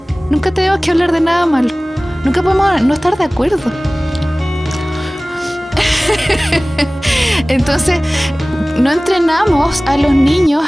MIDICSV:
0, 0, Header, 1, 5, 480
1, 0, Start_track
1, 0, Key_signature, -6, "minor"
1, 0, Tempo, 536193
1, 82, Time_signature, 7, 3, 24, 8
1, 9368, End_track
2, 0, Start_track
2, 0, Title_t, "Tenor saxophone"
2, 0, Program_c, 0, 66
2, 819, Note_on_c, 0, 61, 60
2, 1302, Note_on_c, 0, 63, 72
2, 1315, Note_off_c, 0, 61, 0
2, 1779, Note_on_c, 0, 65, 89
2, 1792, Note_off_c, 0, 63, 0
2, 2976, Note_off_c, 0, 65, 0
2, 3229, Note_on_c, 0, 63, 85
2, 3904, Note_off_c, 0, 63, 0
2, 3939, Note_on_c, 0, 66, 89
2, 4158, Note_off_c, 0, 66, 0
2, 4178, Note_on_c, 0, 66, 86
2, 4650, Note_on_c, 0, 65, 91
2, 4663, Note_off_c, 0, 66, 0
2, 5129, Note_off_c, 0, 65, 0
2, 5143, Note_on_c, 0, 63, 86
2, 5820, Note_off_c, 0, 63, 0
2, 5855, Note_on_c, 0, 61, 71
2, 6535, Note_off_c, 0, 61, 0
2, 6825, Note_on_c, 0, 63, 81
2, 7303, Note_on_c, 0, 61, 73
2, 7317, Note_off_c, 0, 63, 0
2, 7532, Note_on_c, 0, 63, 76
2, 7546, Note_off_c, 0, 61, 0
2, 8018, Note_on_c, 0, 65, 83
2, 8031, Note_off_c, 0, 63, 0
2, 8501, Note_on_c, 0, 66, 92
2, 8515, Note_off_c, 0, 65, 0
2, 9368, Note_off_c, 0, 66, 0
2, 9368, End_track
3, 0, Start_track
3, 0, Title_t, "Tine electric piano"
3, 0, Program_c, 1, 4
3, 90, Note_on_c, 1, 66, 64
3, 442, Note_off_c, 1, 66, 0
3, 568, Note_on_c, 1, 63, 54
3, 921, Note_off_c, 1, 63, 0
3, 1048, Note_on_c, 1, 66, 52
3, 1225, Note_off_c, 1, 66, 0
3, 1291, Note_on_c, 1, 63, 63
3, 1644, Note_off_c, 1, 63, 0
3, 1767, Note_on_c, 1, 65, 68
3, 1944, Note_off_c, 1, 65, 0
3, 2012, Note_on_c, 1, 63, 54
3, 2365, Note_off_c, 1, 63, 0
3, 2489, Note_on_c, 1, 63, 64
3, 2666, Note_off_c, 1, 63, 0
3, 2732, Note_on_c, 1, 65, 54
3, 3085, Note_off_c, 1, 65, 0
3, 3210, Note_on_c, 1, 61, 59
3, 3387, Note_off_c, 1, 61, 0
3, 3452, Note_on_c, 1, 61, 83
3, 3805, Note_off_c, 1, 61, 0
3, 3931, Note_on_c, 1, 61, 64
3, 4107, Note_off_c, 1, 61, 0
3, 4176, Note_on_c, 1, 63, 71
3, 4528, Note_off_c, 1, 63, 0
3, 4657, Note_on_c, 1, 65, 73
3, 5007, Note_off_c, 1, 65, 0
3, 5130, Note_on_c, 1, 63, 79
3, 5307, Note_off_c, 1, 63, 0
3, 5367, Note_on_c, 1, 65, 65
3, 5545, Note_off_c, 1, 65, 0
3, 5607, Note_on_c, 1, 63, 65
3, 5961, Note_off_c, 1, 63, 0
3, 6087, Note_on_c, 1, 61, 64
3, 6264, Note_off_c, 1, 61, 0
3, 6326, Note_on_c, 1, 58, 73
3, 6679, Note_off_c, 1, 58, 0
3, 6801, Note_on_c, 1, 61, 82
3, 7156, Note_off_c, 1, 61, 0
3, 7284, Note_on_c, 1, 61, 72
3, 7461, Note_off_c, 1, 61, 0
3, 7526, Note_on_c, 1, 63, 74
3, 7878, Note_off_c, 1, 63, 0
3, 8004, Note_on_c, 1, 65, 77
3, 8356, Note_off_c, 1, 65, 0
3, 8485, Note_on_c, 1, 63, 82
3, 8660, Note_off_c, 1, 63, 0
3, 8722, Note_on_c, 1, 65, 68
3, 8898, Note_off_c, 1, 65, 0
3, 8961, Note_on_c, 1, 63, 68
3, 9313, Note_off_c, 1, 63, 0
3, 9368, End_track
4, 0, Start_track
4, 0, Title_t, "Fretless electric bass"
4, 0, Program_c, 2, 35
4, 79, Note_on_c, 2, 39, 58
4, 1732, Note_off_c, 2, 39, 0
4, 1761, Note_on_c, 2, 39, 58
4, 3413, Note_off_c, 2, 39, 0
4, 3443, Note_on_c, 2, 39, 86
4, 3659, Note_off_c, 2, 39, 0
4, 3691, Note_on_c, 2, 39, 79
4, 4542, Note_off_c, 2, 39, 0
4, 5124, Note_on_c, 2, 34, 81
4, 5552, Note_off_c, 2, 34, 0
4, 5602, Note_on_c, 2, 39, 73
4, 6242, Note_off_c, 2, 39, 0
4, 6320, Note_on_c, 2, 39, 76
4, 6748, Note_off_c, 2, 39, 0
4, 6798, Note_on_c, 2, 39, 86
4, 7014, Note_off_c, 2, 39, 0
4, 7040, Note_on_c, 2, 39, 78
4, 7891, Note_off_c, 2, 39, 0
4, 8479, Note_on_c, 2, 34, 80
4, 8904, Note_off_c, 2, 34, 0
4, 8960, Note_on_c, 2, 39, 76
4, 9368, Note_off_c, 2, 39, 0
4, 9368, End_track
5, 0, Start_track
5, 0, Title_t, "Drums"
5, 77, Note_on_c, 9, 42, 64
5, 78, Note_on_c, 9, 36, 90
5, 166, Note_off_c, 9, 42, 0
5, 168, Note_off_c, 9, 36, 0
5, 320, Note_on_c, 9, 42, 46
5, 410, Note_off_c, 9, 42, 0
5, 564, Note_on_c, 9, 42, 41
5, 653, Note_off_c, 9, 42, 0
5, 802, Note_on_c, 9, 42, 57
5, 891, Note_off_c, 9, 42, 0
5, 1045, Note_on_c, 9, 42, 40
5, 1135, Note_off_c, 9, 42, 0
5, 1283, Note_on_c, 9, 42, 58
5, 1372, Note_off_c, 9, 42, 0
5, 1521, Note_on_c, 9, 42, 45
5, 1610, Note_off_c, 9, 42, 0
5, 1761, Note_on_c, 9, 36, 82
5, 1762, Note_on_c, 9, 42, 59
5, 1850, Note_off_c, 9, 36, 0
5, 1852, Note_off_c, 9, 42, 0
5, 2006, Note_on_c, 9, 42, 45
5, 2095, Note_off_c, 9, 42, 0
5, 2242, Note_on_c, 9, 36, 50
5, 2242, Note_on_c, 9, 42, 43
5, 2331, Note_off_c, 9, 36, 0
5, 2332, Note_off_c, 9, 42, 0
5, 2484, Note_on_c, 9, 38, 40
5, 2484, Note_on_c, 9, 42, 66
5, 2574, Note_off_c, 9, 38, 0
5, 2574, Note_off_c, 9, 42, 0
5, 2605, Note_on_c, 9, 38, 40
5, 2695, Note_off_c, 9, 38, 0
5, 2722, Note_on_c, 9, 38, 47
5, 2722, Note_on_c, 9, 42, 44
5, 2812, Note_off_c, 9, 38, 0
5, 2812, Note_off_c, 9, 42, 0
5, 2846, Note_on_c, 9, 38, 48
5, 2935, Note_off_c, 9, 38, 0
5, 2964, Note_on_c, 9, 36, 80
5, 2966, Note_on_c, 9, 38, 57
5, 2966, Note_on_c, 9, 42, 61
5, 3053, Note_off_c, 9, 36, 0
5, 3056, Note_off_c, 9, 38, 0
5, 3056, Note_off_c, 9, 42, 0
5, 3088, Note_on_c, 9, 38, 50
5, 3177, Note_off_c, 9, 38, 0
5, 3205, Note_on_c, 9, 38, 65
5, 3205, Note_on_c, 9, 42, 49
5, 3294, Note_off_c, 9, 38, 0
5, 3294, Note_off_c, 9, 42, 0
5, 3325, Note_on_c, 9, 38, 58
5, 3414, Note_off_c, 9, 38, 0
5, 3442, Note_on_c, 9, 42, 76
5, 3442, Note_on_c, 9, 49, 89
5, 3444, Note_on_c, 9, 36, 106
5, 3532, Note_off_c, 9, 42, 0
5, 3532, Note_off_c, 9, 49, 0
5, 3534, Note_off_c, 9, 36, 0
5, 3688, Note_on_c, 9, 42, 52
5, 3778, Note_off_c, 9, 42, 0
5, 3929, Note_on_c, 9, 38, 28
5, 3929, Note_on_c, 9, 42, 51
5, 4019, Note_off_c, 9, 38, 0
5, 4019, Note_off_c, 9, 42, 0
5, 4169, Note_on_c, 9, 38, 92
5, 4169, Note_on_c, 9, 42, 69
5, 4258, Note_off_c, 9, 38, 0
5, 4258, Note_off_c, 9, 42, 0
5, 4408, Note_on_c, 9, 42, 51
5, 4498, Note_off_c, 9, 42, 0
5, 4649, Note_on_c, 9, 42, 67
5, 4738, Note_off_c, 9, 42, 0
5, 4887, Note_on_c, 9, 42, 48
5, 4977, Note_off_c, 9, 42, 0
5, 5124, Note_on_c, 9, 36, 104
5, 5125, Note_on_c, 9, 42, 74
5, 5214, Note_off_c, 9, 36, 0
5, 5214, Note_off_c, 9, 42, 0
5, 5364, Note_on_c, 9, 42, 53
5, 5453, Note_off_c, 9, 42, 0
5, 5603, Note_on_c, 9, 36, 59
5, 5603, Note_on_c, 9, 42, 51
5, 5692, Note_off_c, 9, 36, 0
5, 5692, Note_off_c, 9, 42, 0
5, 5839, Note_on_c, 9, 38, 98
5, 5839, Note_on_c, 9, 42, 72
5, 5929, Note_off_c, 9, 38, 0
5, 5929, Note_off_c, 9, 42, 0
5, 6078, Note_on_c, 9, 42, 56
5, 6167, Note_off_c, 9, 42, 0
5, 6319, Note_on_c, 9, 36, 92
5, 6319, Note_on_c, 9, 42, 74
5, 6408, Note_off_c, 9, 36, 0
5, 6408, Note_off_c, 9, 42, 0
5, 6559, Note_on_c, 9, 42, 54
5, 6648, Note_off_c, 9, 42, 0
5, 6795, Note_on_c, 9, 42, 81
5, 6798, Note_on_c, 9, 36, 94
5, 6884, Note_off_c, 9, 42, 0
5, 6887, Note_off_c, 9, 36, 0
5, 7037, Note_on_c, 9, 42, 57
5, 7127, Note_off_c, 9, 42, 0
5, 7274, Note_on_c, 9, 42, 53
5, 7364, Note_off_c, 9, 42, 0
5, 7517, Note_on_c, 9, 38, 95
5, 7517, Note_on_c, 9, 42, 72
5, 7606, Note_off_c, 9, 38, 0
5, 7606, Note_off_c, 9, 42, 0
5, 7761, Note_on_c, 9, 42, 60
5, 7850, Note_off_c, 9, 42, 0
5, 7995, Note_on_c, 9, 42, 78
5, 8085, Note_off_c, 9, 42, 0
5, 8239, Note_on_c, 9, 42, 51
5, 8328, Note_off_c, 9, 42, 0
5, 8476, Note_on_c, 9, 42, 77
5, 8478, Note_on_c, 9, 36, 100
5, 8566, Note_off_c, 9, 42, 0
5, 8568, Note_off_c, 9, 36, 0
5, 8720, Note_on_c, 9, 42, 53
5, 8809, Note_off_c, 9, 42, 0
5, 8958, Note_on_c, 9, 36, 55
5, 8960, Note_on_c, 9, 38, 28
5, 8960, Note_on_c, 9, 42, 48
5, 9047, Note_off_c, 9, 36, 0
5, 9050, Note_off_c, 9, 38, 0
5, 9050, Note_off_c, 9, 42, 0
5, 9197, Note_on_c, 9, 38, 95
5, 9197, Note_on_c, 9, 42, 67
5, 9287, Note_off_c, 9, 38, 0
5, 9287, Note_off_c, 9, 42, 0
5, 9368, End_track
0, 0, End_of_file